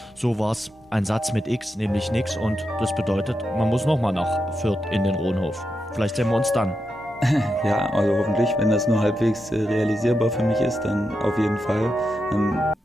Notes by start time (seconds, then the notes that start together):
Already playing: C2 G3 D#4 G4 A#4 C5 D#5 G5
0.25 D#4
0.66 G4
1.05 D#4 G4 C5 D#5 G5
1.47 G3
1.85 F1 F2 G#4 C5 D5 F5 G#5
2.07 D#4
2.28 D4 D#5
2.50 D#4
2.68 C4 D5 G5 A#5 D6
2.88 G#3
3.07 D#4
3.23 G#3 C5 F5 C6
3.28 G#5
3.43 C4 A#4 C5 D#5 G5 A#5
3.62 G#3
3.80 D#4
3.97 G#3
4.13 F1 F2 G4 A#4 C5 D#5 G5
4.33 D4
4.49 C4 D5
4.67 D4
4.81 C4 A4 F5 A5
4.86 D5
5.02 A#3
5.20 D4 C5
5.39 A#3
5.52 C4 C5 C6
5.57 A#4 F5 A5
5.73 A#3
5.90 D4 D5
6.07 A#3
6.21 A#1 C#5 G5 C#6
6.26 A#5
6.40 C#4
6.56 C4 F5
6.72 C#4
6.88 A#3 F5 A#5 C#6 F6
7.06 G#3
7.23 C#4
7.36 G#3 D#5 D#6
7.41 G#5 C6
7.53 A#3 C#5 C#6
7.58 D#5 G5 A#5
7.73 G#3
7.90 C#4 C#5
8.08 G#3
8.22 A#1 A#4 D5 D#5 A#5
8.27 G5
8.42 D#4
8.60 D4
8.77 D#4
8.92 C4 C5 F5 C6
8.98 G#5
9.12 G3
9.31 D#4
9.49 G3
9.64 C4 F4 A#4 D#5 F5
9.69 D5
9.84 G3
10.00 D#4 D5
10.17 G3
10.32 D#1 D#2 F#4 C5 F#5
10.36 C5 D#5
10.53 C#4
10.72 C4 A#4
10.92 C#4
11.09 A#3 G#4 C#5 F#5 C#6
11.13 A#5
11.29 F#3
11.46 C#4
11.62 F#3 C5 F5 C6
11.68 G#5
11.80 A#3 F#4 A#4 D#5 A#5
11.85 F#5
12.00 F#3
12.17 C#4
12.34 F#3
12.49 D#1 D#2 G4 A#4 G5
12.54 C5 D#5
12.70 C4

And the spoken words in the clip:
So war es ein Satz mit X, nämlich nix. Und das bedeutet, man muss nochmal nach Fürth in den Rohnhof. Vielleicht sehen wir uns dann. Ja, also hoffentlich, wenn das nur halbwegs äh, realisierbar für mich ist, dann auf jeden Fall. Ähm,